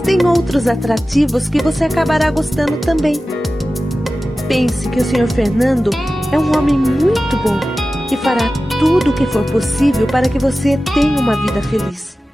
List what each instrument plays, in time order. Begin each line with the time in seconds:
0.02 fingered electric bass B1, nylon-string guitar B3 D#4 F#4 A#4, high conga, shaker
0.06 nylon-string guitar D#5
0.19 cross-stick, closed hi-hat, low conga, shaker
0.35 kick, closed hi-hat, shaker
0.50 closed hi-hat, high conga, shaker
0.67 shaker
0.82 shaker
0.97 kick, closed hi-hat, shaker
1.12 fingered electric bass G#1, closed hi-hat, high conga
1.28 shaker
1.44 shaker
1.57 nylon-string guitar B3 F#4 G#4 A#4 D#5, kick, cross-stick, closed hi-hat, high conga, shaker
1.75 closed hi-hat, low conga
1.87 fingered electric bass G#1, nylon-string guitar B3 F#4 G#4 A#4, shaker
1.92 nylon-string guitar D#5
2.06 closed hi-hat, high conga, shaker
2.21 kick, closed hi-hat, shaker
2.37 closed hi-hat, shaker
2.52 fingered electric bass F#1, high conga, shaker
2.67 nylon-string guitar B3 F#4 G#4 A#4 D#5, cross-stick, closed hi-hat, low conga, shaker
2.83 kick, closed hi-hat, shaker
2.98 closed hi-hat, high conga
3.14 shaker
3.27 nylon-string guitar B3 F#4 G#4 A#4, shaker
3.32 nylon-string guitar D#5
3.45 kick, closed hi-hat, shaker
3.60 fingered electric bass G#1, closed hi-hat, high conga
3.76 shaker
3.91 closed hi-hat, low conga, shaker
4.05 nylon-string guitar B3 F#4 G#4 A#4 D#5, kick, cross-stick, closed hi-hat, high conga, shaker
4.22 closed hi-hat, low conga
4.36 fingered electric bass G#1, nylon-string guitar B3 F#4 G#4 A#4 D#5, shaker
4.53 closed hi-hat, high conga, shaker
4.68 kick, closed hi-hat, shaker
4.83 nylon-string guitar B3 F#4 G#4 A#4 G#5, closed hi-hat, shaker
4.97 fingered electric bass G#1, nylon-string guitar B3 F#4 G#4 A#4, high conga, shaker
5.02 nylon-string guitar F#5
5.15 cross-stick, closed hi-hat, low conga, shaker
5.30 kick, closed hi-hat, shaker
5.45 fingered electric bass G#1, closed hi-hat, high conga, shaker
5.61 shaker
5.77 shaker
5.92 clean electric guitar F#4, kick, closed hi-hat, shaker
6.07 fingered electric bass F#1, closed hi-hat, high conga
6.23 shaker
6.39 shaker
6.53 nylon-string guitar B3 C#4 E4 F#4 C#5, kick, cross-stick, closed hi-hat, high conga, shaker
6.69 closed hi-hat, low conga
6.83 fingered electric bass F#1, nylon-string guitar B3 C#4 E4 F#4, shaker
6.87 nylon-string guitar C#5
7.00 closed hi-hat, high conga, shaker
7.15 clean electric guitar A#4, kick, closed hi-hat, shaker
7.31 closed hi-hat, shaker
7.47 fingered electric bass E1, high conga, shaker
7.61 nylon-string guitar B3 C#4 E4 F#4 C#5, cross-stick, closed hi-hat, low conga, shaker
7.77 clean electric guitar G#4, kick, closed hi-hat, shaker
7.93 closed hi-hat, high conga
8.08 shaker
8.22 nylon-string guitar B3 C#4 E4 F#4, clean electric guitar A#4, shaker
8.27 nylon-string guitar C#5
8.39 clean electric guitar B4, kick, closed hi-hat, shaker
8.55 fingered electric bass F#1, closed hi-hat, high conga
8.70 clean electric guitar B4, shaker
8.86 closed hi-hat, shaker
9.00 nylon-string guitar B3 C#4 E4 F#4 C#5, kick, cross-stick, closed hi-hat, high conga, shaker
9.17 closed hi-hat, low conga
9.31 fingered electric bass F#1, nylon-string guitar B3 C#4 E4 F#4 C#5, shaker
9.48 closed hi-hat, high conga, shaker
9.63 kick, closed hi-hat, shaker
9.78 nylon-string guitar B3 C#4 E4 F#4 E5, closed hi-hat, shaker
9.92 fingered electric bass F#1, nylon-string guitar B3 C#4 E4 F#4, high conga, shaker
9.96 nylon-string guitar C#5
10.09 cross-stick, closed hi-hat, low conga, shaker
10.24 kick, closed hi-hat, shaker
10.40 closed hi-hat, high conga, shaker
10.56 shaker
10.71 shaker
10.86 clean electric guitar G#4, kick, closed hi-hat, shaker
11.02 fingered electric bass C#2, closed hi-hat, high conga
11.17 shaker
11.33 shaker
11.47 nylon-string guitar B3 C#4 E4 G#4 C#5, kick, cross-stick, closed hi-hat, high conga, shaker
11.63 closed hi-hat, low conga
11.77 fingered electric bass C#2, nylon-string guitar B3 C#4 E4 G#4, shaker
11.81 nylon-string guitar C#5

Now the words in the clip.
tem outros atrativos que você acabará gostando também. Pense que o Sr. Fernando é um homem muito bom e fará tudo o que for possível para que você tenha uma vida feliz.